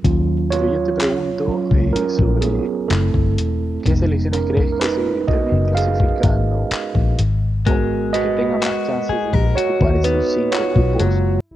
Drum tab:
HH |x-x-x---x-x-x-x-|x-x-x---x-x-x-x-|x-x-x---x-x-x-x-|
CP |----x-------x---|----x-------x---|----x-------x---|
BD |o------o-o---o--|o--o--o--oo--o--|o------o-o---o--|